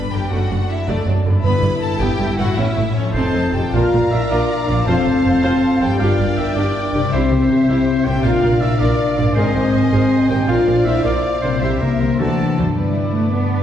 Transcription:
Already playing: G2 B3 D4 G4 B4 D5 B5
0.13 G1 F#2 G2 D3 G4 G5
0.19 A3
0.23 A4
0.28 F#4 D5
0.32 F#1 F#2 A3 F#5
0.50 F#1 F#2 F#3
0.69 E4 E5
0.87 F#1 F#2 A3 D4 D5
1.06 F#1 F#2 F#3
1.25 F#1 F#2 G2 D3
1.30 B3
1.35 E4
1.39 B4 E5
1.44 G1 G2 B3 E4 B5
1.62 G1 G2 G3
1.81 A4 A5
1.99 G1 G2 B3 G4 G5
2.19 G1 G2 G3
2.37 G1 G2 A2 E3 F#4 F#5
2.44 C#4
2.48 E4
2.53 A2 E4 E5
2.57 A1 C#4 E5
2.76 A1 A2 A3
2.95 F2 C#4 C#5
3.02 C4
3.06 F4
3.11 C4 A4 C5 D#5 A5
3.15 F1 F2 C4 D#4
3.34 F1 F2 A3
3.53 F1 F2 A#2 F3 G4 G5
3.60 A#3
3.64 F4
3.69 F4 D5
3.73 A#1 A#2 F4 A#4 D5 F5 A#5
3.93 A#1 A#2 A#4
4.11 A#1 A#2 E4 A#4 D5 E5
4.30 A#1 A#2 D4 F4 A#4 D5
4.68 A#1 F2 A#2 D4 A#4 D5
4.74 A3
4.78 F4
4.83 C5
4.87 F1 F2 C4 F4 A4 C5 F5 A5
5.06 F1 F2 A4 C5
5.25 F1 F2 C5
5.43 F1 F2 C4 F4 C5
5.81 F1 F2 G2 G4 C5 G5
5.87 G3
5.91 D4
5.96 G2 A#4 D5 F5 G5
6.00 G1 D4 F4 G4 A#4 D5 F5
6.19 G1 G2 G4
6.37 G1 G2 E4 G4 A#4 E5
6.55 G1 G2 D4 G4 D5
6.93 G1 G2 C3 D4 G4 A#4 D5
6.99 G3
7.04 E4
7.08 C3 C5 E5
7.12 C2 C4 E4 G4 C5 E5
7.31 C2 C3 G4
7.50 C2 C3 G4 C5
7.68 C2 C3 C4 E4 G4 C5
8.05 C2 A#2 C3 G4 C5 G5
8.11 A#3
8.15 D4
8.20 A#1 D5 F5
8.24 A#2 F4 A#4 D5 F5
8.42 A#1 A#2 A#4
8.61 A#1 A#2 E4 A#4 D5 E5
8.79 A#1 A#2 D4 F4 A#4 D5
9.17 A#1 G#2 A#2 D4 A#4 D5
9.23 A#3
9.27 D#4
9.32 G#1 A#4 C5 D#5 G#5
9.36 G#2 C4 G#4 C5 D#5
9.54 G#1 G#2 A#4
9.73 G#1 G#2 A#4 C5
9.91 G#1 G#2 C4 G#4 A#4 C5
10.29 G#1 G#2 A#2 G4 A#4 C5 G5
10.35 A#3
10.39 D4
10.44 A#1 F4 A#4 C5
10.48 A#2 F4 C5 D5 F5
10.67 A#1 A#2 A#4
10.85 A#1 A#2 E4 A#4 C5 E5
11.04 A#1 A#2 D4 F4 A#4 D5
11.42 A#1 A#2 C3 C4 A#4 C5
11.48 G3
11.53 E4
11.57 C5 E5
11.61 C2 C3 C4 E4 G4 C5 E5
11.80 C2 C3 A#3 G4 A#4
12.00 C2 C3 D3 G4 C5
12.06 F#3
12.10 D4
12.15 A4 C5
12.19 D2 D3 E3 A3 F#4 A4 D5 F#5 A5
12.57 D2 G2 D3 F#3 F#4 C5
12.64 B3
12.68 D4
12.73 G2 G3 D5
12.77 B3 D4 E4 B4 D5
12.96 D4 B4 D5
13.14 A3 B3 B4 D5
13.32 B3 D4 B4 D5
13.52 B3 B4 D5

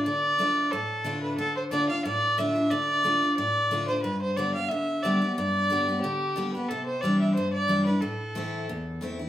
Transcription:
0.05 D3 D5
0.39 D3 A3 D4 F4
0.71 A2 A4
1.04 D3 A3 D4 F4
1.23 B4
1.38 D3 A4
1.57 C5
1.71 D3 A3 D4 F4 D5
1.89 D4 F4 F5
2.05 A2 D5
2.38 D3 A3 D4 F4 E5
2.56 D4 F4
2.71 D3 D5
3.04 D3 A3 D4 F4
3.22 D4 F4
3.37 A2 D5
3.71 D3 A3 D4 F4
3.88 D4 F4 C5
4.03 G2 B4
4.22 C5
4.37 D3 G3 B3 G4 D5
4.54 B3 G4 F5
4.69 D3 E5
5.03 D3 G3 B3 G4 D5
5.22 B3 G4
5.36 G2 D5
5.70 D3 G3 B3 G4
5.88 B3 G4
6.01 D3 G4
6.36 D3 G3 B3 G4
6.54 B3 G4 B4
6.69 C3 A4
6.86 C5
7.02 E3 G3 D4 E4 D5
7.20 E5
7.34 G2 C5
7.54 D5
7.68 E3 G3 D4 E4
7.86 D4 E4 B4
8.01 A2 A4
8.35 E3 A3 C4 E4
8.69 E2
9.01 E3 A3 C4 E4
9.19 C4 E4

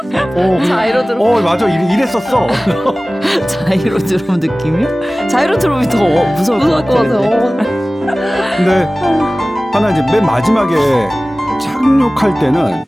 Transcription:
Already playing: G3 B3 D4
0.15 C2 G4 C5
0.42 D5
0.50 E4 C5 E5
0.78 F5
0.87 G3 E4 E5 G5
1.24 G2 C5 E5
1.52 F5
1.61 G3 E4 E5 G5
1.90 F5 A5
2.07 D5 F5
2.25 G5
2.32 B1 D5 F5
2.59 E5
2.68 D4 G4 B4 D5
2.96 F5
3.05 G3 D4 G4 C5 E5
3.40 B1 B4 D5
3.77 G3 D4 G4
4.48 B1 G4 B4
4.74 C5
4.83 D4 F4 B4 D5
5.08 E5
5.18 G3 D4 F4 D5 F5
5.36 C5 E5
5.54 B1 B4 D5
5.81 E5
5.90 G3 D4 F4 D5 F5
6.16 D5 G5
6.52 F5
6.60 C2 C5 E5
6.86 D5
6.95 C4 E4 G4 C5
7.22 E5
7.31 G3 C4 E4 B4 D5
7.65 G2 G4 C5
8.01 G3 C4 E4
8.16 B4 D5
8.33 C5 E5
8.52 D5 F5
8.69 G1 D5 G5
8.96 A5
9.03 B3 F4 D5 G5
9.20 B5 D6
9.39 A3 B3 F4 A5 C6
9.55 G5 B5
9.73 A1 E5 A5
9.90 E5 G5
10.08 C4 E4 E5 A5
10.24 G5 B5
10.43 A3 C4 E4 A5 C6
10.59 B5 D6
10.76 A1 A5 C6
10.93 G5 B5
11.10 D4 F#4 F#5 A5
11.38 C6
11.48 A3 D4 F#4 G5 B5
11.75 C6
11.83 D2 A5 D6
12.00 A5 C6
12.18 A3 D4 F#4 G5 B5
12.36 F#5 A5
12.54 E5 G5
12.72 F#5 A5

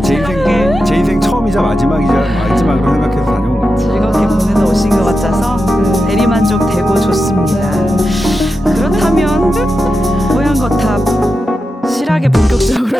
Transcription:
Already playing: D#1 F#3 G#3 C#4 D#4 G#4 F5 A#5 C#6
0.04 F#3 G#3 C#4 F4
0.45 F#3 G#3 C#4 F4
0.81 F#3 G#3 C#4 F4 G#5
1.22 F#3 G#3 C#4 F4
1.58 F#3 G#3 C#4 F4
2.09 G#1 A#3 B3 C#4 F#4 A#5 B5
2.50 A#3 B3 C#4 F#4
2.76 C#5
2.86 A#3 B3 C#4 F#4
3.27 A#3 B3 C#4 F#4
3.63 A#3 B3 C#4 F#4
4.13 F1 G#3 A#3 D#4 G4 G5 A#5 D#6, shaker
4.30 G#3 D#4, shaker
4.40 shaker
4.55 G#3 A#3 D#4 G4, shaker
4.66 G5, shaker
4.81 G4, shaker
4.91 G#3 A#3 D#4 G4, shaker
5.07 G4, shaker
5.17 shaker
5.32 G#3 A#3 D#4 G4
5.42 shaker
5.58 shaker
5.67 G#3 A#3 D#4 G4, shaker
5.84 shaker
5.94 G4, shaker
6.09 shaker
6.19 G#3 A#3 D#4 G4, shaker
6.35 D#4, shaker
6.45 shaker
6.60 G#3 A#3 D#4 G4, shaker
6.71 shaker
6.86 G4, shaker
6.96 G#3 A#3 D#4 G4, shaker
7.12 G4, shaker
7.21 shaker
7.37 G#3 A#3 D#4 G4
7.47 shaker
7.62 shaker
7.72 F#3 G#3 C#4 F4, shaker
7.88 shaker
7.98 D#1 F#3 C#4 F#4 F5 G#5 C#6, shaker
8.15 F#3, shaker
8.24 F#3 G#3 C#4 D#4 F4, shaker
8.40 D#4, shaker
8.47 F5, shaker
8.65 F#3 G#3 C#4 D#4 F4, shaker
8.75 shaker
8.91 F#4, shaker
9.01 F#3 G#3 C#4 F4 F#4 G#5, shaker
9.17 F#4, shaker
9.27 shaker
9.42 F#3 G#3 C#4 F4
9.53 shaker
9.69 shaker
9.78 F#3 G#3 C#4 F4, shaker
9.94 shaker
10.04 F#4, shaker
10.20 shaker
10.29 G#1 A#3 B3 C#4 D#4 F#4 C#5 A#5 B5, shaker
10.45 D#4, shaker
10.51 C#5, shaker
10.71 A#3 B3 C#4 D#4 F#4, shaker
10.81 shaker
10.97 G#4, shaker
11.06 A#3 B3 C#4 F#4 G#4, shaker
11.22 G#4, shaker
11.47 A#3 B3 C#4 F#4
11.83 A#3 B3 C#4 F#4
12.09 high tom
12.25 mid tom
12.34 F1 G#3 A#3 D#4 G4 G5 A#5, kick, crash, ride, shaker
12.50 G#3 G4
12.60 G4, open hi-hat, ride, shaker

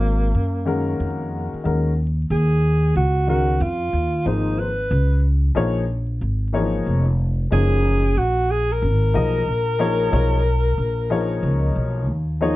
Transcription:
Already playing: G#1 A#3
0.34 F#2
0.66 D#3 G#3 C#4 F#4 A#4
1.00 F2
1.54 muted upright bass stroke
1.64 D#2 D#3 G#3 C#4 F#4 A#4
2.30 D#2 G#4
2.95 C#2 F#4
3.27 D#3 G#3 C#4 F#4 A#4
3.60 F2 F4
3.93 D#2
4.25 G#1 F3 A#3 D#4 G#4 C5
4.59 B4
4.91 C#2
5.55 A#1 F3 A#3 D#4 G#4 C#5
6.21 G#1
6.53 E3 A#3 D#4 G#4 C#5
6.59 F3
6.86 F1
7.50 F#1 F3 A#3 D#4 G#4 C#5
8.17 A#1 F#4
8.51 G#4
8.72 A#4
8.82 G#1
9.14 B1 F3 A#3 D#4 G#4 D#5
9.48 A#1
9.79 F3 A#3 D#4 G#4 C#5
10.11 B1 F3 A#3 D#4 G#4 C#5
10.78 A#1
11.10 F3 A#3 D#4 G#4 C#5
11.43 C#2
11.76 B1
12.08 D#2
12.41 F3 A#3 D#4 G#4 C#5

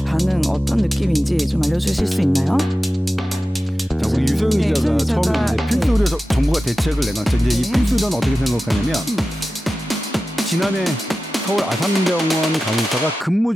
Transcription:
Already playing: C#2
0.06 shaker
0.19 closed hi-hat
0.30 shaker
0.43 closed hi-hat
0.54 shaker
0.67 closed hi-hat
0.78 shaker
0.91 closed hi-hat
1.02 shaker
1.15 closed hi-hat
1.26 shaker
1.39 closed hi-hat
1.50 shaker
1.63 closed hi-hat
1.74 shaker
1.87 closed hi-hat
1.98 F#2, shaker
2.11 closed hi-hat
2.22 shaker
2.35 closed hi-hat
2.46 shaker
2.59 snare, closed hi-hat
2.70 shaker
2.83 closed hi-hat
2.94 shaker
3.07 closed hi-hat
3.18 snare, shaker
3.31 snare, closed hi-hat
3.42 shaker
3.55 closed hi-hat
3.66 shaker
3.79 closed hi-hat
3.90 D#2, shaker
4.03 closed hi-hat
4.14 shaker
4.27 closed hi-hat
4.38 shaker
4.51 closed hi-hat
4.62 shaker
4.75 closed hi-hat
4.86 shaker
4.99 closed hi-hat
5.10 shaker
5.23 closed hi-hat
5.34 snare, shaker
5.47 closed hi-hat
5.58 snare, shaker
5.71 closed hi-hat
5.82 kick, snare, closed hi-hat, tambourine
5.95 closed hi-hat, tambourine
6.06 open hi-hat, tambourine
6.19 closed hi-hat, tambourine
6.30 kick, snare, closed hi-hat, tambourine
6.43 closed hi-hat, tambourine
6.54 open hi-hat, tambourine
6.67 closed hi-hat, tambourine
6.78 kick, snare, closed hi-hat, tambourine
6.91 closed hi-hat, tambourine
7.02 open hi-hat, tambourine
7.15 closed hi-hat, tambourine
7.26 kick, snare, closed hi-hat, tambourine
7.39 closed hi-hat, tambourine
7.50 open hi-hat, tambourine
7.63 closed hi-hat, tambourine
7.74 kick, snare, closed hi-hat, tambourine
7.87 open hi-hat, tambourine
7.98 open hi-hat, tambourine
8.11 closed hi-hat, tambourine
8.22 kick, snare, closed hi-hat, tambourine
8.35 closed hi-hat, tambourine
8.46 open hi-hat, tambourine
8.59 closed hi-hat, tambourine
8.70 kick, snare, closed hi-hat, tambourine
8.83 closed hi-hat, tambourine
8.94 open hi-hat, tambourine
9.07 closed hi-hat, tambourine
9.18 kick, snare, closed hi-hat, tambourine
9.31 closed hi-hat, tambourine
9.42 open hi-hat, tambourine
9.55 closed hi-hat, tambourine
9.66 kick, snare, closed hi-hat, tambourine
9.79 closed hi-hat, tambourine
9.90 snare, open hi-hat, tambourine
10.03 closed hi-hat, tambourine
10.14 kick, snare, closed hi-hat, tambourine
10.27 closed hi-hat, tambourine
10.38 snare, open hi-hat, tambourine
10.51 closed hi-hat, tambourine
10.62 kick, snare, closed hi-hat, tambourine
10.75 closed hi-hat, tambourine
10.86 snare, open hi-hat, tambourine
10.99 closed hi-hat, tambourine
11.10 kick, snare, closed hi-hat, tambourine
11.23 closed hi-hat, tambourine
11.34 snare, open hi-hat, tambourine
11.47 closed hi-hat, tambourine
11.58 kick, snare, closed hi-hat, tambourine
11.71 snare, open hi-hat, tambourine
11.82 snare, open hi-hat, tambourine
11.95 snare, closed hi-hat, tambourine
12.06 kick, snare, closed hi-hat, tambourine
12.19 snare, closed hi-hat, tambourine
12.30 snare, open hi-hat, tambourine
12.43 snare, closed hi-hat, tambourine
12.54 kick, snare, closed hi-hat, tambourine
12.61 snare
12.67 snare, closed hi-hat, tambourine
12.73 snare
12.78 snare, open hi-hat, tambourine
12.85 snare
12.91 snare, closed hi-hat, tambourine
12.97 snare

